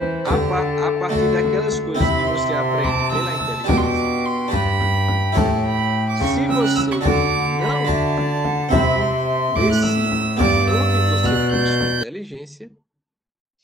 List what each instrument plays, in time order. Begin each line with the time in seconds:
Already playing: harpsichord E3 E4 G4, cello E3, violin E4, recorder C5
0.01 frame drum
0.26 harpsichord D3 D4 G4, cello D3, violin G4
0.30 recorder B4, frame drum
0.57 recorder A4
1.09 harpsichord D3 A3 D4 F#4
1.14 cello D3, violin F#4, recorder A4, frame drum
1.44 frame drum
1.72 frame drum
1.95 harpsichord C3 C4 E4 G4
1.99 cello C3, recorder E5, violin B5, frame drum
2.27 violin C6
2.83 recorder B5, violin D6, frame drum
2.88 recorder A5
3.12 violin E6, frame drum
3.40 frame drum
3.64 harpsichord B2 D4 G4 B4, recorder G5
3.69 cello B2, violin D6, frame drum
3.77 violin C6
3.83 violin D6
4.25 violin C6
4.48 harpsichord D4 G4 B4
4.52 harpsichord G2, cello G2, violin B5, frame drum
4.81 frame drum
5.09 frame drum
5.32 harpsichord A2 E4 G4 C#5
5.37 cello A2, violin A5, frame drum
5.66 violin B5
6.09 violin D6
6.20 harpsichord C#3, cello C#3, violin C#6, frame drum
6.49 violin E6, frame drum
6.63 violin F#6
6.76 violin E6, frame drum
6.92 violin C#6
7.01 cello D3, harpsichord D3 D4 F#4 D5, recorder G5
7.05 recorder F#5, violin D6, frame drum
7.61 violin B5
7.85 harpsichord D4 F#4 D5, violin A5
7.89 recorder E5, frame drum
8.17 recorder D5, frame drum
8.45 recorder F#5, frame drum
8.69 harpsichord C4 G4 E5, recorder E5, violin B5, frame drum
8.73 cello C3, harpsichord C3
9.02 violin C6
9.55 cello A2, harpsichord A2, violin D6, frame drum
9.72 violin F#6
9.84 violin E6, frame drum
10.12 frame drum
10.37 cello G2, harpsichord G2 B3 G4 D5, frame drum
10.41 recorder D5, violin D6
10.70 violin E6
11.24 cello B2, harpsichord B2, violin F#6, frame drum
11.52 violin G6, frame drum
11.81 frame drum